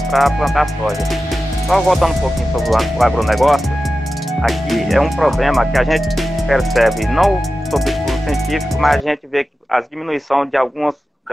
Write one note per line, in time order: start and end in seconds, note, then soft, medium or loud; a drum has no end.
0.00 0.24 E1 loud
0.00 0.31 E3 loud
0.00 0.31 G#3 medium
0.00 0.89 B3 medium
0.00 0.62 C#4 loud
0.00 2.22 D#4 medium
0.00 0.53 E4 loud
0.00 0.23 F#5 medium
0.00 riser medium
0.05 closed hi-hat soft
0.10 closed hi-hat soft
0.15 closed hi-hat medium
0.21 closed hi-hat medium
0.26 0.46 G#1 loud
0.26 2.00 G#2 medium
0.26 0.66 G#5 loud
0.26 closed hi-hat medium
0.47 0.98 G#1 loud
0.47 2.00 D#3 medium
0.47 closed hi-hat medium
0.68 closed hi-hat medium
0.89 1.31 B3 medium
0.89 1.49 E5 medium
0.89 closed hi-hat soft
0.95 closed hi-hat medium
1.00 1.23 G#1 loud
1.00 closed hi-hat medium
1.05 closed hi-hat medium
1.10 snare loud
1.10 clap medium
1.10 closed hi-hat medium
1.21 1.31 D#2 loud
1.31 1.52 G#1 loud
1.31 2.58 B3 medium
1.31 snare loud
1.31 clap medium
1.31 closed hi-hat medium
1.53 1.86 G#1 loud
1.53 2.00 G#3 medium
1.53 1.92 F#5 medium
1.53 closed hi-hat soft
1.58 closed hi-hat medium
1.63 closed hi-hat medium
1.69 closed hi-hat medium
1.74 closed hi-hat soft
1.74 open hi-hat medium
1.84 1.94 B1 loud
1.84 closed hi-hat medium
1.95 2.15 C#2 loud
1.95 3.63 C#3 loud
1.95 2.35 E5 loud
1.95 closed hi-hat medium
1.95 crash loud
1.95 impact medium
2.16 2.36 C#2 loud
2.16 3.69 E3 medium
2.16 closed hi-hat medium
2.37 2.68 C#2 loud
2.37 closed hi-hat medium
2.58 3.01 B3 medium
2.58 2.77 D#5 medium
2.58 closed hi-hat medium
2.65 2.99 C#2 loud
2.65 closed hi-hat medium
2.72 closed hi-hat medium
2.79 4.48 C#4 loud
2.79 3.19 E5 medium
2.79 snare loud
2.79 clap medium
2.79 closed hi-hat medium
3.01 3.21 C#2 loud
3.01 4.27 B3 medium
3.01 closed hi-hat medium
3.22 3.55 C#2 loud
3.22 4.89 G#3 medium
3.22 3.62 F#5 medium
3.22 closed hi-hat soft
3.27 closed hi-hat medium
3.32 closed hi-hat medium
3.38 closed hi-hat medium
3.43 closed hi-hat soft
3.48 closed hi-hat soft
3.53 3.63 E2 loud
3.53 closed hi-hat medium
3.59 closed hi-hat medium
3.64 3.84 C#2 loud
3.64 5.38 C#3 loud
3.64 4.04 G#5 loud
3.64 closed hi-hat medium
3.85 4.16 C#2 loud
3.85 5.32 E3 medium
3.85 closed hi-hat medium
4.06 closed hi-hat medium
4.12 closed hi-hat medium
4.17 closed hi-hat medium
4.22 closed hi-hat medium
4.27 4.69 B3 medium
4.27 4.46 F#5 medium
4.27 closed hi-hat medium
4.38 4.89 C#2 loud
4.48 7.38 C#4 loud
4.48 4.88 E5 medium
4.48 snare loud
4.48 clap medium
4.48 closed hi-hat medium
4.70 6.59 B3 medium
4.70 snare loud
4.70 clap medium
4.70 closed hi-hat medium
4.91 5.31 C#2 loud
4.91 5.38 G#3 medium
4.91 5.30 G#5 medium
4.91 closed hi-hat medium
5.12 closed hi-hat medium
5.33 5.53 E1 loud
5.33 7.07 E3 loud
5.33 5.73 E5 loud
5.33 closed hi-hat medium
5.54 5.74 E1 loud
5.54 7.07 G#3 medium
5.54 closed hi-hat medium
5.75 6.06 E1 loud
5.75 closed hi-hat medium
5.96 6.15 D#5 medium
5.96 closed hi-hat medium
6.03 6.37 E1 loud
6.03 closed hi-hat medium
6.10 closed hi-hat medium
6.17 7.29 E4 loud
6.17 6.57 E5 medium
6.17 snare loud
6.17 clap medium
6.17 closed hi-hat medium
6.39 6.59 E1 loud
6.39 8.98 D#4 medium
6.39 closed hi-hat medium
6.60 7.00 E1 loud
6.60 7.65 B3 medium
6.60 6.99 F#5 medium
6.60 closed hi-hat soft
6.65 closed hi-hat medium
6.70 closed hi-hat medium
6.76 closed hi-hat medium
6.81 closed hi-hat soft
6.86 closed hi-hat soft
6.92 closed hi-hat medium
6.97 closed hi-hat medium
7.02 7.22 G#1 loud
7.02 8.76 G#2 medium
7.02 7.42 G#5 loud
7.02 closed hi-hat medium
7.23 7.74 G#1 loud
7.23 8.76 D#3 medium
7.23 closed hi-hat medium
7.44 closed hi-hat medium
7.65 8.07 B3 medium
7.65 8.25 E5 medium
7.65 closed hi-hat soft
7.71 closed hi-hat medium
7.76 7.99 G#1 loud
7.76 closed hi-hat medium
7.81 closed hi-hat medium
7.86 snare loud
7.86 clap medium
7.86 closed hi-hat medium
7.97 8.07 D#2 loud
8.07 8.28 G#1 loud
8.07 9.00 B3 medium
8.07 snare loud
8.07 clap medium
8.07 closed hi-hat medium
8.29 8.62 G#1 loud
8.29 8.76 G#3 medium
8.29 8.68 F#5 medium
8.29 closed hi-hat soft
8.34 closed hi-hat medium
8.39 closed hi-hat medium
8.45 closed hi-hat medium
8.50 closed hi-hat soft
8.50 open hi-hat medium
8.60 8.71 B1 loud
8.60 closed hi-hat medium
8.71 8.91 C#2 loud
8.71 9.00 C#3 loud
8.71 9.00 E3 medium
8.71 9.00 C#4 medium
8.71 9.00 B4 medium
8.71 9.00 E5 loud
8.71 closed hi-hat medium
8.92 9.00 C#2 loud
8.92 9.00 E3 medium
8.92 closed hi-hat medium